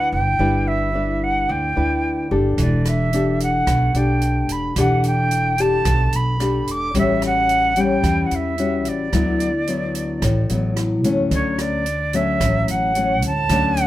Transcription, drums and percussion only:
2.58 kick, closed hi-hat
2.85 cross-stick, closed hi-hat
3.13 closed hi-hat
3.40 closed hi-hat
3.67 kick, cross-stick, closed hi-hat
3.94 closed hi-hat
4.21 closed hi-hat
4.49 closed hi-hat
4.76 kick, cross-stick, closed hi-hat
5.04 closed hi-hat
5.31 closed hi-hat
5.58 closed hi-hat
5.85 kick, cross-stick, closed hi-hat
6.13 closed hi-hat
6.40 cross-stick, closed hi-hat
6.67 closed hi-hat
6.95 kick, closed hi-hat
7.22 cross-stick, closed hi-hat
7.49 closed hi-hat
7.76 closed hi-hat
8.04 kick, cross-stick, closed hi-hat
8.31 closed hi-hat
8.58 closed hi-hat
8.85 closed hi-hat
9.13 kick, cross-stick, closed hi-hat
9.40 closed hi-hat
9.67 closed hi-hat
9.95 closed hi-hat
10.22 kick, cross-stick, closed hi-hat
10.49 closed hi-hat
10.77 cross-stick, closed hi-hat
11.04 closed hi-hat
11.31 kick, closed hi-hat
11.58 cross-stick, closed hi-hat
11.86 closed hi-hat
12.13 closed hi-hat
12.41 kick, cross-stick, closed hi-hat
12.68 closed hi-hat
12.95 closed hi-hat
13.22 closed hi-hat
13.49 kick, cross-stick, closed hi-hat
13.77 closed hi-hat

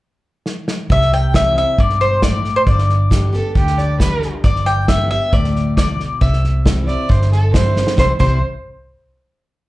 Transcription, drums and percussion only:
0.46 snare
0.68 snare
0.90 kick, snare
1.01 snare
1.12 snare
1.34 kick, snare, hi-hat pedal
1.57 snare
1.79 kick, snare
1.89 snare
2.01 snare
2.22 kick, snare, hi-hat pedal
2.44 snare
2.67 kick, snare
2.78 snare
2.89 snare
3.11 kick, snare, hi-hat pedal
3.34 snare
3.55 kick, snare
3.67 snare
3.78 snare
4.00 kick, snare, hi-hat pedal
4.22 snare
4.44 kick, snare
4.55 snare
4.66 snare
4.88 kick, snare, hi-hat pedal
5.11 snare
5.33 kick, snare
5.44 snare
5.56 snare
5.77 kick, snare, hi-hat pedal
6.00 snare
6.21 kick, snare
6.33 snare
6.44 snare
6.66 kick, snare, hi-hat pedal
6.88 snare
7.10 kick, snare
7.21 snare
7.32 snare
7.54 kick, snare, hi-hat pedal
7.76 snare
7.87 snare
7.98 kick, snare
8.20 kick, crash

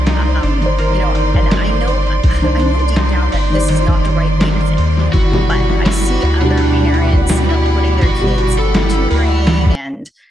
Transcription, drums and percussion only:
0.06 snare, ride
0.43 ride
0.62 ride
0.79 ride
1.15 ride
1.34 kick
1.51 snare, ride
1.88 ride
2.07 ride
2.24 kick, ride
2.60 ride
2.79 ride
2.96 snare, ride
3.32 open hi-hat
3.68 ride
3.88 kick
4.05 ride
4.41 snare, ride
4.61 ride
4.78 ride
4.97 snare
5.13 kick, ride
5.33 snare
5.50 ride
5.70 snare
5.86 snare, ride
6.22 ride
6.41 ride
6.57 ride
6.94 ride
7.13 kick
7.29 snare, ride
7.66 ride
7.85 ride
8.01 kick, ride
8.38 ride
8.57 ride
8.74 snare, ride
9.11 open hi-hat
9.47 snare, ride
9.66 kick

